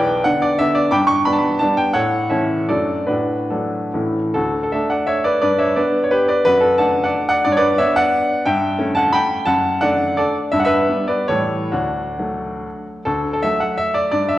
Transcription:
0.00 0.25 B1 medium
0.00 0.23 B4 medium
0.00 0.23 D5 medium
0.00 0.25 G5 loud
0.24 0.57 D3 medium
0.24 0.57 B3 medium
0.24 0.57 D4 medium
0.24 0.42 F#5 loud
0.42 0.60 D5 loud
0.59 0.90 D3 medium
0.59 0.90 B3 medium
0.59 0.90 D4 medium
0.59 0.76 E5 loud
0.75 0.92 D5 loud
0.91 1.26 G2 medium
0.91 1.08 G5 medium
0.91 1.08 B5 medium
0.91 1.09 D6 loud
1.07 1.26 C#6 loud
1.25 1.58 G3 medium
1.25 1.58 B3 medium
1.25 1.58 D4 medium
1.25 1.33 B5 loud
1.33 1.40 A5 medium
1.39 1.61 B5 medium
1.59 1.92 G3 medium
1.59 1.92 B3 medium
1.59 1.92 D4 medium
1.59 1.77 A5 loud
1.77 1.95 G5 loud
1.94 2.29 A2 medium
1.94 2.28 A4 medium
1.94 2.28 C#5 medium
1.94 2.30 F#5 loud
2.30 2.65 E3 soft
2.30 2.65 A3 medium
2.30 2.66 C#4 medium
2.30 2.66 A4 medium
2.30 2.66 C#5 medium
2.30 2.69 E5 medium
2.68 3.08 F#2 medium
2.68 3.05 F#3 soft
2.68 3.05 A3 soft
2.68 3.06 D4 soft
2.68 3.06 F#4 medium
2.68 3.06 A4 medium
2.68 3.09 D5 medium
3.06 3.50 A2 medium
3.06 3.49 D4 medium
3.06 3.49 F#4 medium
3.06 3.51 B4 medium
3.50 3.90 F#3 soft
3.50 3.91 A3 soft
3.50 4.11 D4 soft
3.50 4.11 F#4 soft
3.50 4.15 A4 medium
3.94 4.34 A2 medium
3.94 4.31 E3 soft
3.94 4.31 A3 soft
3.94 4.32 C#4 soft
4.34 4.72 D2 medium
4.34 4.62 F#4 medium
4.34 4.61 A4 medium
4.63 4.71 A4 medium
4.72 5.38 A3 medium
4.72 5.38 D4 medium
4.72 4.90 A4 medium
4.72 4.91 E5 medium
4.90 5.07 D5 medium
4.90 5.08 F#5 medium
5.06 5.24 C#5 medium
5.06 5.24 E5 medium
5.24 5.41 B4 medium
5.24 5.40 D5 loud
5.41 5.77 G2 medium
5.41 5.58 B4 medium
5.41 5.59 D5 medium
5.58 5.76 C#5 medium
5.58 5.77 E5 medium
5.76 6.41 B3 soft
5.76 6.41 D4 soft
5.76 6.02 B4 medium
5.76 6.03 D5 medium
6.03 6.12 C#5 medium
6.11 6.28 G4 medium
6.11 6.28 B4 loud
6.28 6.43 B4 medium
6.28 6.45 D5 medium
6.45 6.78 F#2 medium
6.45 6.61 F#4 medium
6.45 6.62 B4 loud
6.61 6.78 F#4 medium
6.61 6.78 A4 medium
6.78 7.42 A3 medium
6.78 7.42 D4 medium
6.78 7.02 F#5 medium
6.78 7.04 A5 loud
7.03 7.28 D5 medium
7.03 7.27 F#5 medium
7.29 7.43 D5 medium
7.29 7.46 F#5 loud
7.44 7.79 G2 medium
7.44 7.52 D5 loud
7.52 7.59 C#5 medium
7.57 7.78 B4 medium
7.57 7.79 D5 loud
7.78 8.42 B3 medium
7.78 8.42 D4 medium
7.78 7.96 C#5 medium
7.78 7.97 E5 loud
7.96 8.43 D5 medium
7.96 8.46 F#5 loud
8.46 8.79 G2 medium
8.46 8.94 E5 medium
8.46 8.97 G5 loud
8.79 9.42 A3 medium
8.79 9.43 C#4 medium
8.95 9.13 F#5 medium
8.95 9.13 A5 loud
9.13 9.45 G5 medium
9.13 9.46 B5 loud
9.45 9.81 F#2 medium
9.45 9.79 F#5 medium
9.45 9.82 A5 loud
9.81 10.48 A3 medium
9.81 10.48 D4 medium
9.81 10.16 D5 medium
9.81 10.18 F#5 loud
10.17 10.34 A4 medium
10.17 10.35 D5 loud
10.51 10.88 G2 medium
10.51 10.58 E5 loud
10.60 10.66 F#5 medium
10.65 11.06 B4 medium
10.65 11.08 E5 loud
10.89 11.26 G3 medium
10.89 11.26 B3 medium
11.07 11.28 B4 medium
11.07 11.29 D5 medium
11.28 11.72 A2 medium
11.28 11.69 E3 soft
11.28 11.70 G3 medium
11.28 11.70 A3 medium
11.28 11.70 A4 medium
11.28 11.73 C#5 loud
11.72 12.18 D2 medium
11.72 12.82 D4 medium
11.72 12.86 F#4 medium
12.19 13.02 F#3 soft
12.19 13.02 A3 medium
13.05 13.42 D2 medium
13.05 13.32 A4 medium
13.33 13.43 A4 medium
13.43 14.09 F#3 medium
13.43 14.09 A3 medium
13.43 13.61 E5 loud
13.60 13.78 F#5 medium
13.77 13.95 E5 loud
13.94 14.10 D5 loud
14.11 14.38 G2 medium
14.11 14.30 D5 loud
14.29 14.38 E5 loud

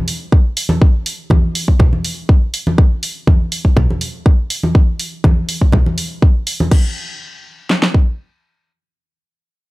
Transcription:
0.08 open hi-hat loud
0.32 kick loud
0.57 open hi-hat loud
0.69 high conga medium
0.82 kick loud
1.06 open hi-hat medium
1.30 kick loud
1.30 high conga medium
1.55 open hi-hat medium
1.68 kick medium
1.80 kick loud
1.80 low conga medium
1.93 high conga medium
2.05 open hi-hat medium
2.29 kick loud
2.54 open hi-hat medium
2.67 high conga medium
2.78 kick loud
3.03 open hi-hat medium
3.27 kick loud
3.27 high conga medium
3.52 open hi-hat medium
3.65 kick medium
3.77 kick loud
3.77 low conga medium
3.90 high conga medium
4.01 open hi-hat medium
4.26 kick loud
4.50 open hi-hat medium
4.63 high conga medium
4.75 kick loud
5.00 open hi-hat medium
5.24 kick loud
5.24 high conga medium
5.49 open hi-hat medium
5.62 kick medium
5.72 kick loud
5.72 low conga medium
5.86 high conga medium
5.98 open hi-hat loud
6.22 kick loud
6.47 open hi-hat medium
6.60 high conga medium
6.71 kick loud
6.71 crash medium
7.70 snare medium
7.83 snare medium
7.94 kick medium

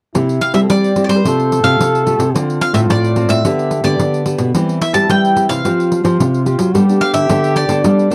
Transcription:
0.15 0.67 C3 medium
0.15 0.38 C3 medium
0.15 0.41 C4 medium
0.15 0.41 E4 medium
0.15 0.65 E4 medium
0.15 0.41 G4 medium
0.15 pandeiro medium
0.29 pandeiro soft
0.41 0.54 F5 loud
0.41 pandeiro medium
0.54 0.67 G3 medium
0.54 0.92 C4 medium
0.54 0.92 E4 medium
0.54 0.92 G4 medium
0.54 0.59 E5 medium
0.54 pandeiro medium
0.63 0.71 A4 medium
0.70 1.05 G3 medium
0.70 1.22 G3 medium
0.70 1.19 G4 loud
0.70 1.02 D5 medium
0.70 pandeiro medium
0.84 pandeiro soft
0.96 1.20 C4 medium
0.96 1.20 E4 medium
0.96 1.20 G4 medium
0.96 pandeiro medium
1.04 1.09 D5 medium
1.09 1.22 G3 medium
1.09 1.67 C5 medium
1.09 pandeiro medium
1.18 1.26 B4 medium
1.25 1.60 C3 medium
1.25 1.77 C3 medium
1.25 1.62 A3 medium
1.25 1.62 F4 medium
1.25 1.62 G4 medium
1.25 2.36 A4 loud
1.25 pandeiro medium
1.40 pandeiro soft
1.52 pandeiro medium
1.63 1.76 C3 medium
1.63 2.02 A3 medium
1.63 2.02 F4 medium
1.63 2.03 G4 medium
1.63 2.03 F5 medium
1.63 pandeiro medium
1.79 2.15 C3 medium
1.79 2.32 C3 medium
1.79 pandeiro medium
1.95 pandeiro soft
2.06 2.23 A3 medium
2.06 2.23 F4 medium
2.06 2.23 G4 medium
2.06 pandeiro medium
2.19 2.31 C3 medium
2.19 pandeiro medium
2.34 2.58 D3 medium
2.34 2.87 D3 medium
2.34 2.72 C4 medium
2.34 3.44 F4 loud
2.34 2.72 F4 medium
2.34 2.72 A4 medium
2.34 pandeiro medium
2.50 pandeiro soft
2.61 2.74 F5 loud
2.61 pandeiro medium
2.73 2.86 A2 medium
2.73 3.12 C4 medium
2.73 3.12 F4 medium
2.73 3.12 A4 medium
2.73 2.80 E5 medium
2.73 pandeiro medium
2.89 3.25 A2 medium
2.89 3.42 A3 medium
2.89 3.29 D5 medium
2.89 pandeiro medium
3.04 pandeiro soft
3.16 3.40 C4 medium
3.16 3.40 F4 medium
3.16 3.40 A4 medium
3.16 pandeiro medium
3.29 3.42 A2 medium
3.29 3.84 E5 loud
3.29 pandeiro medium
3.45 3.80 D3 medium
3.45 3.97 D3 medium
3.45 3.71 B3 medium
3.45 4.24 G4 medium
3.45 3.71 G4 medium
3.45 3.71 A4 medium
3.45 pandeiro medium
3.59 pandeiro soft
3.71 pandeiro soft
3.84 3.97 D3 medium
3.84 4.22 B3 medium
3.84 4.22 G4 medium
3.84 4.22 A4 medium
3.84 4.24 D5 medium
3.84 pandeiro medium
3.99 4.35 D3 loud
3.99 4.52 D3 medium
3.99 pandeiro medium
4.14 pandeiro soft
4.25 4.50 B3 medium
4.25 4.50 G4 medium
4.25 4.50 A4 medium
4.25 pandeiro medium
4.38 4.52 B2 medium
4.38 pandeiro medium
4.54 5.07 E3 medium
4.54 4.78 E3 loud
4.54 4.80 G3 medium
4.54 4.81 C4 medium
4.54 5.66 E4 medium
4.54 4.81 G4 medium
4.54 pandeiro medium
4.69 pandeiro soft
4.81 4.94 E5 loud
4.81 pandeiro medium
4.93 5.31 G3 medium
4.93 5.07 G3 medium
4.93 5.32 C4 medium
4.93 5.32 G4 medium
4.93 5.09 A5 medium
4.93 pandeiro medium
5.09 5.62 E3 medium
5.09 5.45 G3 medium
5.09 5.48 G5 medium
5.09 pandeiro medium
5.25 pandeiro soft
5.35 5.59 G3 medium
5.35 5.60 C4 medium
5.35 5.60 G4 medium
5.35 pandeiro medium
5.49 5.62 C3 medium
5.49 6.42 F5 medium
5.49 pandeiro medium
5.64 6.17 F3 medium
5.64 6.00 F3 medium
5.64 6.01 C4 medium
5.64 6.02 F4 medium
5.64 6.76 F4 medium
5.64 6.02 G4 medium
5.64 pandeiro medium
5.80 pandeiro soft
5.92 pandeiro medium
6.04 6.17 F3 loud
6.04 6.42 C4 medium
6.04 6.42 F4 medium
6.04 6.42 G4 medium
6.04 pandeiro medium
6.19 6.72 C3 medium
6.19 6.55 C3 medium
6.19 pandeiro medium
6.34 pandeiro soft
6.46 6.69 C4 medium
6.46 6.70 F4 medium
6.46 6.70 G4 medium
6.46 pandeiro medium
6.59 6.71 F#3 medium
6.59 pandeiro medium
6.74 7.27 G3 medium
6.74 6.98 G3 medium
6.74 6.84 B3 medium
6.74 6.84 D4 medium
6.74 7.86 G4 loud
6.74 6.84 A4 medium
6.74 pandeiro medium
6.89 7.25 B3 medium
6.89 7.26 D4 medium
6.89 7.26 A4 medium
6.89 pandeiro soft
7.01 7.14 F5 loud
7.01 pandeiro medium
7.14 7.27 D3 medium
7.14 7.53 E5 medium
7.14 pandeiro medium
7.29 7.65 D3 medium
7.29 7.82 D3 medium
7.29 7.66 B3 medium
7.29 7.67 D4 medium
7.29 7.67 A4 medium
7.29 pandeiro medium
7.44 pandeiro soft
7.56 8.14 D5 medium
7.56 pandeiro medium
7.69 7.81 D3 medium
7.69 8.06 B3 medium
7.69 8.07 D4 medium
7.69 8.07 A4 medium
7.69 pandeiro medium
7.84 8.14 G3 medium
7.84 8.08 G3 medium
7.84 8.14 D4 loud
7.84 pandeiro medium
7.99 pandeiro soft
8.10 8.14 F3 medium
8.10 8.14 B3 medium
8.10 8.14 D4 medium

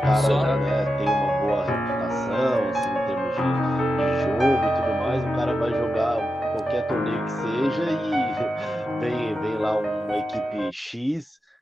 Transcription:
0.03 1.65 C#2 medium
0.23 0.57 C#4 medium
0.44 0.78 B4 medium
0.67 1.00 D#5 medium
0.86 1.20 C#5 medium
1.07 1.40 G#5 medium
1.28 1.61 C#5 medium
1.48 1.69 D#5 medium
1.68 3.29 A#1 medium
1.89 2.23 C#4 medium
2.10 2.43 A#4 medium
2.33 2.65 C5 medium
2.53 2.85 C#5 medium
2.75 3.06 G#5 medium
2.95 3.27 C#5 medium
3.17 3.36 C5 medium
3.37 5.00 F1 medium
3.37 5.01 F2 medium
3.57 3.89 D#4 medium
3.79 4.10 A4 medium
3.98 4.31 D5 medium
4.20 4.52 D#5 medium
4.40 4.73 G5 medium
4.63 4.95 D#5 medium
4.83 5.16 D5 medium
5.05 5.39 C3 medium
5.26 5.62 D#4 soft
5.48 5.84 A4 medium
5.72 6.08 D5 medium
5.96 6.31 D#5 medium
6.18 6.54 G5 medium
6.42 6.79 D#5 medium
6.66 6.89 D5 medium
6.89 8.84 G#1 medium
6.89 8.84 G#2 medium
7.13 7.52 D#4 soft
7.38 7.77 A#4 medium
7.62 8.02 C5 medium
7.87 8.27 D#5 soft
8.12 8.52 F#5 medium
8.37 8.77 D#5 soft
8.63 9.02 C5 soft
8.86 9.25 D#3 soft
9.12 9.50 D#4 soft
9.36 9.74 A#4 soft
9.60 9.98 C5 soft
9.84 10.22 D#5 soft
10.09 10.47 F#5 medium
10.33 10.70 D#5 soft
10.58 10.72 C5 medium

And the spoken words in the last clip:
o cara Só- né, tem uma boa reputação, assim, em termos de, de jogo e tudo mais, o cara vai jogar qualquer torneio que seja e vem, vem lá uma equipe X